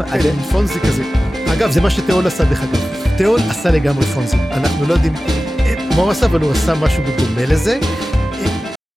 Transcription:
0.05 F2 C3 D#4 F4 C5 F5 G#5, muted upright bass stroke, snare
0.19 D2 F2 D3 F3 G#3 D#4 F4 C5 F5 G#5, snare, hi-hat pedal
0.36 F2 C3 D#4 F4 C5 F5 G#5, muted upright bass stroke, snare
0.45 snare
0.49 C2 C3 E3 G3 C4 E4 A4 C5 E5 G5, kick, snare
0.68 C3 G3 C4 E4 A4 C5 E5 G5, snare
0.81 A1 C3 E3 G3 A3 C4 E4 A4 C5 E5 G5, snare, hi-hat pedal
1.00 C3 G3 C4 E4 A4 C5 E5 G5, muted upright bass stroke, snare
1.13 G1 C3 G3 C4 E4 A4 C5 E5 G5, kick, snare
1.32 C3 G3 C4 E4 A4 C5 E5 G5, muted upright bass stroke, snare
1.45 A#1 C3 E3 G3 A3 C4 E4 A4 C5 D5 E5 G5, snare, hi-hat pedal
1.63 C3 G3 C4 E4 A4 C5 E5 G5, muted upright bass stroke, snare
1.77 C2 C3 E3 G3 C4 E4 A4 C5 E5 G5, kick, snare
1.95 C3 G3 C4 E4 A4 C5 E5 G5, snare
2.09 D2 C3 E3 G3 A3 C4 E4 A4 C5 E5 G5, snare, hi-hat pedal
2.27 C3 G3 C4 E4 A4 C5 E5 G5, snare
2.41 E2 C3 G3 C4 E4 C5 E5 G5, kick, snare
2.59 C3 G3 C4 E4 A4 C5 E5 G5, muted upright bass stroke, snare
2.73 F2 C3 E3 G3 A3 C4 E4 A4 C5 D5 E5 G5, snare, hi-hat pedal
2.91 C3 G3 C4 E4 A4 C5 E5 G5, muted upright bass stroke, snare
2.99 snare
3.04 G2 D3 G3 B3 D4 E4 B4 D5 G5, kick, snare
3.23 G2 D3 D4 E4 B4 D5 E5 G5, muted upright bass stroke, snare
3.36 G2 A2 E3 G3 B3 D4 E4 B4 D5 G5 A5, snare, hi-hat pedal
3.55 G2 D3 D4 E4 B4 D5 E5 G5, muted upright bass stroke, snare
3.68 G2 B2 D3 B3 D4 E4 B4 D5 G5, kick, snare
3.86 G2 D3 D4 E4 B4 D5 G5, muted upright bass stroke, snare
4.00 G2 E3 G3 B3 D4 E4 B4 D5 G5, snare, hi-hat pedal
4.18 G2 D3 D4 E4 B4 D5 G5, muted upright bass stroke, snare
4.31 F2 C3 F3 A3 C4 A4 C5 D5 F5 A5, kick, snare
4.50 F2 C3 C4 A4 C5 D5 F5 A5, muted upright bass stroke, snare
4.63 E2 F2 D3 F3 A3 C4 A4 C5 D5 F5 G5 A5, snare, hi-hat pedal
4.82 F2 C3 C4 A4 C5 D5 F5 A5, muted upright bass stroke, snare
4.89 snare
4.95 D2 F2 C3 A3 C4 A4 C5 D5 F5 A5, kick, snare
5.13 F2 C3 C4 A4 C5 D5 F5 A5, snare
5.21 D5
5.25 C#2 F2 D3 F3 A3 C4 A4 C5 D5 F5 A5, snare, hi-hat pedal
5.45 F2 C3 C4 A4 C5 D5 F5 A5, muted upright bass stroke, snare
5.58 C2 C3 E3 G3 C4 E4 A4 C5 E5 G5, kick, snare
5.77 C3 G3 C4 E4 A4 C5 E5 G5, snare
5.89 A#1 C3 E3 G3 A3 C4 E4 A4 C5 E5 G5, snare, hi-hat pedal
6.08 C3 G3 C4 E4 A4 C5 D5 E5 G5, muted upright bass stroke, snare
6.16 snare
6.21 A1 C3 G3 C4 E4 A4 C5 E5 A5, kick, snare
6.40 C3 G3 C4 E4 A4 C5 E5 G5, muted upright bass stroke, snare
6.53 C2 C3 E3 G3 A3 C4 E4 A4 C5 E5 G5, snare, hi-hat pedal
6.72 C3 G3 C4 E4 A4 C5 E5 G5, snare
6.85 E2 C3 E3 G3 C4 E4 A4 C5 E5 G5, kick, snare
7.04 C3 G3 C4 E4 A4 C5 E5 G5, muted upright bass stroke, snare
7.17 F2 C3 E3 G3 A3 C4 E4 A4 C5 E5 A5, snare, hi-hat pedal
7.36 C3 G3 C4 E4 A4 C5 E5 G5, muted upright bass stroke, snare
7.44 snare
7.49 G2 D3 G3 D4 E4 B4 D5 G5, kick, snare
7.67 G2 D3 D4 E4 B4 D5 G5, muted upright bass stroke, snare
7.80 E2 G2 E3 G3 D4 E4 B4 C5 D5 G5, snare, hi-hat pedal
7.99 G2 D3 D4 E4 B4 D5 G5, muted upright bass stroke, snare
8.12 G2 C3 E3 G3 C4 E4 A4 C5 E5 G5, kick, snare
8.31 C3 G3 C4 E4 A4 C5 E5 G5, muted upright bass stroke, snare
8.44 F2 C3 E3 G3 A3 C4 E4 A4 C5 E5 G5, snare, hi-hat pedal
8.63 C3 G3 C4 E4 A4 C5 E5 G5, snare
8.71 snare

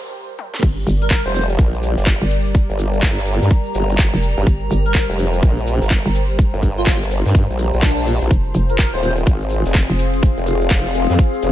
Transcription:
Already playing: G3 G4 A#4 C5
0.39 high tom
0.54 snare
0.63 G1 G3 G4 A#4 D5, kick, closed hi-hat, crash, shaker
0.87 G1, closed hi-hat, open hi-hat, shaker
1.02 A#4, closed hi-hat, shaker
1.10 A#4, kick, snare, clap, closed hi-hat, shaker
1.26 F1 C5, shaker
1.35 C5, closed hi-hat, open hi-hat, shaker
1.42 closed hi-hat
1.49 closed hi-hat, shaker
1.59 A#1, kick, closed hi-hat, shaker
1.68 A#5
1.74 shaker
1.83 closed hi-hat, open hi-hat, shaker
1.97 G1, snare, closed hi-hat, shaker
2.06 kick, snare, clap, closed hi-hat, shaker
2.21 G1, shaker
2.30 closed hi-hat, open hi-hat, shaker
2.46 closed hi-hat, shaker
2.55 kick, closed hi-hat, shaker
2.70 G1, closed hi-hat
2.79 closed hi-hat, open hi-hat, shaker
2.93 closed hi-hat, shaker
3.03 G1, kick, snare, clap, closed hi-hat, shaker
3.18 snare, shaker
3.25 closed hi-hat, open hi-hat, shaker
3.34 closed hi-hat
3.42 G2, snare, closed hi-hat, shaker
3.50 kick, closed hi-hat, shaker
3.65 shaker
3.74 G1, closed hi-hat, open hi-hat, shaker
3.90 closed hi-hat, shaker
3.98 kick, snare, clap, closed hi-hat, shaker
4.13 F1, shaker
4.22 closed hi-hat, open hi-hat, shaker
4.38 G1, closed hi-hat, shaker
4.47 G1 C5, kick, closed hi-hat, shaker
4.71 G1, closed hi-hat, open hi-hat, shaker
4.85 A#4, closed hi-hat, shaker
4.94 A#4, kick, snare, clap, closed hi-hat, shaker
5.10 F1, shaker
5.19 closed hi-hat, open hi-hat, shaker
5.26 closed hi-hat
5.33 closed hi-hat, shaker
5.42 A#1, kick, closed hi-hat, shaker
5.58 shaker
5.67 closed hi-hat, open hi-hat, shaker
5.82 G1, snare, closed hi-hat, shaker
5.91 kick, snare, clap, closed hi-hat, shaker
6.06 G1, shaker
6.15 closed hi-hat, open hi-hat, shaker
6.29 closed hi-hat, shaker
6.39 kick, closed hi-hat, shaker
6.54 G1, closed hi-hat
6.63 kick, closed hi-hat, open hi-hat, shaker
6.78 F4, closed hi-hat, shaker
6.86 G1, kick, snare, clap, closed hi-hat, shaker
7.01 snare, shaker
7.11 closed hi-hat, open hi-hat, shaker
7.18 closed hi-hat
7.26 G2, snare, closed hi-hat, shaker
7.35 G2, kick, closed hi-hat, shaker
7.50 A#1, shaker
7.58 closed hi-hat, open hi-hat, shaker
7.73 A#1, closed hi-hat, shaker
7.83 D4, kick, snare, clap, closed hi-hat, shaker
7.98 shaker
8.07 closed hi-hat, open hi-hat, shaker
8.21 A#1, closed hi-hat, shaker
8.30 F1 C4 F4 G#4, kick, closed hi-hat, shaker
8.54 F1 G#4, closed hi-hat, open hi-hat, shaker
8.69 A#4, closed hi-hat, shaker
8.78 A#4, kick, snare, clap, closed hi-hat, shaker
8.93 D#1 C5, shaker
9.03 C5, closed hi-hat, open hi-hat, shaker
9.10 closed hi-hat
9.17 closed hi-hat, shaker
9.27 G#1, kick, closed hi-hat, shaker
9.37 F5, shaker
9.50 closed hi-hat, open hi-hat, shaker
9.65 F1 C6, snare, closed hi-hat, shaker
9.74 kick, snare, clap, closed hi-hat, shaker
9.89 F1, shaker
9.99 closed hi-hat, open hi-hat, shaker
10.14 closed hi-hat, shaker
10.22 kick, closed hi-hat, shaker
10.37 F1, closed hi-hat
10.47 closed hi-hat, open hi-hat, shaker
10.62 closed hi-hat, shaker
10.70 F1, kick, snare, clap, closed hi-hat, shaker
10.86 snare, shaker
10.95 closed hi-hat, open hi-hat, shaker
11.02 closed hi-hat
11.10 F2, snare, closed hi-hat, shaker
11.18 kick, closed hi-hat, shaker
11.33 shaker
11.42 F1, closed hi-hat, open hi-hat, shaker

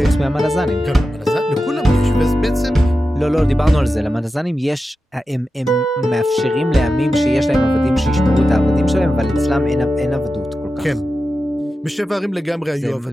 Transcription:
0.04 D2 D4, kick
0.39 A4
0.68 F4
0.95 D3, kick
1.27 A4
1.56 F4
1.85 G1 G2 D3 B3 D4, kick
1.89 F4
2.15 B3
2.46 D4
2.75 D2 D3, kick
3.37 G1 D4
3.67 D2 D4, kick
5.67 B4
6.03 A4
6.38 F#4
6.74 D#2 D#4, kick
7.13 D4
7.54 D#2 C4
7.96 D2
8.06 D3
8.16 F#3
8.25 C4
8.36 D4
9.23 F#4
9.29 A4
9.36 D5

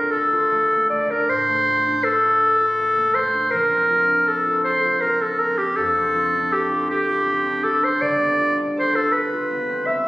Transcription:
Already playing: D2 F3 A3 C4 D4 F4 A4 A#4
0.11 A4
0.33 F4
0.52 A3
0.71 A#3
0.90 A3 D5
1.11 D4 A#4
1.29 A2 C5
1.48 A3
1.68 F4
1.86 D4
2.04 A4
2.24 F4
2.43 A4
2.61 F4
2.79 A3
2.96 A#3
3.14 A3 C5
3.34 D4
3.51 A#1 A#4
3.71 C4
3.90 F4
4.08 D4
4.26 A4
4.47 F4
4.64 A4 C5
4.85 F4
5.01 C4 A#4
5.22 D4 A4
5.39 C4 A#4
5.58 D4 G4
5.76 F2 A4
5.97 C4
6.15 F4
6.35 D4
6.53 G4 A4
6.71 F4
6.90 G4 A4
7.08 F4
7.26 C4
7.46 D4
7.64 C4 A4
7.82 D4 C5
8.01 G1 D5
8.19 B3
8.40 F4
8.58 D4
8.77 A4 C5
8.95 F4 A4
9.12 A4 B4
9.33 F4
9.50 B3
9.69 C4
9.87 B3 E5

